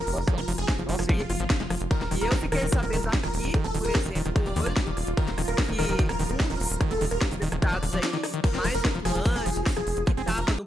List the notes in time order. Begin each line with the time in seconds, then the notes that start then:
Already playing: F3 F4 A#4
0.07 F1, open hi-hat
0.17 F1, closed hi-hat
0.28 F3, kick, cross-stick, closed hi-hat
0.38 F1 F4 A#4, closed hi-hat
0.48 F1 F3, open hi-hat
0.58 F1 G#4, cross-stick, closed hi-hat
0.68 G#3, kick, snare, closed hi-hat
0.79 F#1 F3, closed hi-hat
0.89 F1 F3, open hi-hat
0.99 F1 F3, cross-stick, closed hi-hat
1.09 F3, kick, closed hi-hat
1.19 F1 F4, closed hi-hat
1.30 F#1 F4, cross-stick, open hi-hat
1.40 G#1 F3, closed hi-hat
1.50 D#3, kick, snare, closed hi-hat
1.60 F1 G#3, snare, closed hi-hat
1.70 F1 F3, cross-stick, open hi-hat
1.81 F1, closed hi-hat
1.91 D#3 A#4, kick, closed hi-hat
2.01 D#1 D#4, snare, closed hi-hat
2.11 D#1 D#3, cross-stick, open hi-hat
2.21 D#1 A#4, closed hi-hat
2.32 G3, kick, snare, closed hi-hat
2.42 D#1 D#3, closed hi-hat
2.52 D#1 D#3 A#4, cross-stick, open hi-hat
2.62 D#1 D#3, closed hi-hat
2.72 D#3, kick, closed hi-hat
2.83 D#1 D#4 A#4, cross-stick, closed hi-hat
2.93 D#1 D#3, open hi-hat
3.03 D#1, closed hi-hat
3.13 G3, kick, snare, closed hi-hat
3.23 D#1 D#3 A#4, cross-stick, closed hi-hat
3.34 D#1, open hi-hat
3.44 D#1, closed hi-hat
3.54 D#3, kick, cross-stick, closed hi-hat
3.64 D#1 D#4 A4, closed hi-hat
3.74 D#1 D#3, open hi-hat
3.85 D#1 A#4, closed hi-hat
3.95 G3, kick, cross-stick, snare, closed hi-hat
4.05 F1 D#3, closed hi-hat
4.15 D#1 D#3, open hi-hat
4.26 D#1 D#3, cross-stick, closed hi-hat
4.36 D#3, kick, closed hi-hat
4.46 D#1 D#4 D5, closed hi-hat
4.56 D#2 D#3, open hi-hat
4.66 F1, cross-stick, closed hi-hat
4.77 G3, kick, snare, closed hi-hat
4.87 D#1 D#3, closed hi-hat
4.97 D#1, cross-stick, open hi-hat
5.07 D#1, closed hi-hat
5.17 D#3 A#4, kick, closed hi-hat
5.28 D#1 D#4, snare, closed hi-hat
5.38 D#1 D#3, cross-stick, open hi-hat
5.48 D#1 A#4, closed hi-hat
5.58 G3, kick, snare, closed hi-hat
5.68 D#1 D#3, cross-stick, closed hi-hat
5.79 D#1 D#3 A#4, open hi-hat
5.89 D#1 D#3, closed hi-hat
5.99 D#3, kick, closed hi-hat
6.09 D#1 D#4 A#4, cross-stick, closed hi-hat
6.19 D#1 D#3, open hi-hat
6.30 D#1, closed hi-hat
6.40 G3, kick, cross-stick, snare, closed hi-hat
6.50 D#1 D#3 A#4, closed hi-hat
6.60 D#1, open hi-hat
6.70 D#1, closed hi-hat
6.81 D#3, kick, cross-stick, closed hi-hat
6.91 D#1 D#4 A4, closed hi-hat
7.01 D#1 D#3, open hi-hat
7.11 D#1 A#4, cross-stick, closed hi-hat
7.21 G3, kick, snare, closed hi-hat
7.32 F1 D#3, closed hi-hat
7.42 D#1 D#3, open hi-hat
7.52 D#1 D#3, cross-stick, closed hi-hat
7.62 D#3, kick, closed hi-hat
7.72 D#1 D#4 D5, closed hi-hat
7.83 D#1 D3, cross-stick, open hi-hat
7.93 D#1 F3, closed hi-hat
8.03 F3, snare, closed hi-hat
8.13 D#3, snare, closed hi-hat
8.23 D#4, cross-stick, open hi-hat
8.34 D#3, closed hi-hat
8.44 F3 F4 A#4, kick, closed hi-hat, crash
8.54 F1 C4, snare, closed hi-hat
8.64 F1 F3, cross-stick, open hi-hat
8.75 F1 A#4, closed hi-hat
8.85 G#3, kick, snare, closed hi-hat
8.95 F1 F3, closed hi-hat
9.05 F1 F3 G#4, cross-stick, open hi-hat
9.15 F1 F3, closed hi-hat
9.25 F3, kick, closed hi-hat
9.36 F1 F4 G#4, cross-stick, closed hi-hat
9.46 F1 F3, open hi-hat
9.56 F1, closed hi-hat
9.66 G#3, kick, snare, closed hi-hat
9.77 F1 F3 G#4, cross-stick, closed hi-hat
9.87 F1, open hi-hat
9.97 F1, closed hi-hat
10.07 F3, kick, cross-stick, closed hi-hat
10.17 F1 C4 G#4, closed hi-hat
10.28 F1 F3, open hi-hat
10.38 F1 A#4, closed hi-hat
10.48 G#3, kick, cross-stick, snare, closed hi-hat